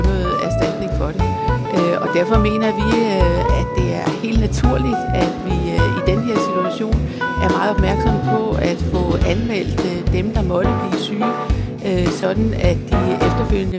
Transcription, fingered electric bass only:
0.05 0.27 B1 loud
0.50 0.60 A1 medium
0.80 muted fingered electric bass stroke soft
0.92 1.04 B1 medium
1.19 1.32 F#2 loud
1.48 1.61 B2 medium
2.34 2.47 B1 loud
2.79 2.89 D2 medium
3.21 3.42 B1 medium
3.50 3.62 B1 medium
3.78 3.90 B2 loud
4.36 4.48 B1 medium
4.51 4.61 C2 medium
4.64 4.86 C#2 loud
5.08 5.18 B1 medium
5.37 muted fingered electric bass stroke soft
5.49 5.61 C#2 medium
5.78 5.90 G#2 loud
6.07 6.19 C#3 loud
6.93 7.05 D2 loud
7.37 7.47 E2 medium
7.79 8.00 D2 medium
8.07 8.19 D3 loud
8.22 8.32 C3 medium
8.51 8.61 D2 loud
8.80 8.89 E2 medium
8.92 9.04 D2 medium
9.09 9.18 F#1 medium
9.22 9.43 G1 loud
9.66 9.75 F#1 medium
9.94 muted fingered electric bass stroke soft
10.07 10.19 G1 loud
10.35 10.48 D2 medium
10.64 10.76 G2 loud
11.50 11.62 G1 loud
11.95 12.04 A1 medium
12.36 12.57 G1 medium
12.64 12.76 G1 medium
12.93 13.05 G2 loud
13.21 13.43 A1 loud
13.66 13.72 G1 medium

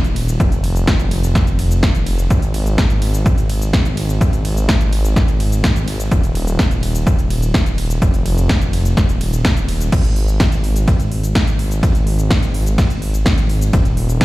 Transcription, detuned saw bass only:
0.00 0.38 D#1 medium
2.31 6.09 G#1 medium
6.12 8.00 D#1 medium
8.02 8.95 F1 medium
9.92 13.71 G#1 medium

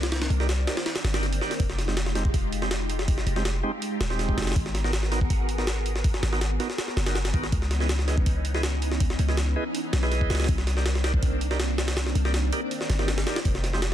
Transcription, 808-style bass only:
0.00 0.29 C2 loud
0.30 0.66 C2 medium
1.04 1.40 G1 loud
1.60 3.25 F1 loud
3.26 3.62 F1 medium
4.00 4.36 D#1 loud
4.37 4.54 F1 loud
4.56 6.21 G#1 loud
6.23 6.58 G#1 medium
6.97 7.32 F#1 medium
7.34 7.51 G#1 loud
7.52 9.18 C#2 loud
9.19 9.55 C#2 medium
9.93 10.29 B1 loud
10.30 10.47 C#2 loud
10.49 12.14 C2 loud
12.15 12.51 C2 medium
12.90 13.25 G1 loud
13.45 13.93 F1 loud

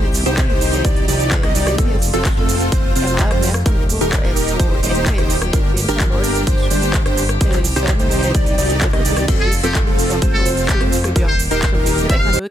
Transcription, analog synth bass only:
0.00 0.24 C2 loud
0.26 0.47 C2 loud
0.49 0.82 C2 loud
0.85 1.06 C2 medium
1.08 1.41 C2 loud
1.43 1.53 C2 medium
1.55 1.76 C2 medium
1.78 2.11 F1 loud
2.13 2.35 F1 loud
2.37 2.70 F1 medium
2.72 2.93 F1 medium
2.95 3.28 F1 loud
3.31 3.63 F2 medium
3.66 3.99 D#1 loud
4.01 4.22 D#1 loud
4.24 4.57 D#1 loud
4.60 4.81 D#1 loud
4.83 5.16 D#1 medium
5.18 5.51 D#1 medium
5.53 5.86 G1 loud
5.88 6.10 G1 loud
6.12 6.45 G1 medium
6.47 6.68 G1 loud
6.71 7.03 G1 medium
7.06 7.38 G1 medium
7.41 7.74 C2 loud
7.76 7.97 C2 medium
7.99 8.32 C2 medium
8.35 8.56 C2 loud
8.58 8.91 C2 loud
8.93 9.03 C2 medium
9.05 9.26 C2 medium
9.28 9.61 F1 loud
9.63 9.85 F1 loud
9.87 10.20 F1 medium
10.22 10.43 F1 medium
10.45 10.78 F1 medium
10.81 11.13 F2 medium
11.16 11.49 D#1 loud
11.51 11.72 D#1 medium
11.74 12.07 D#1 loud
12.10 12.31 D#1 loud
12.33 12.39 D#1 medium

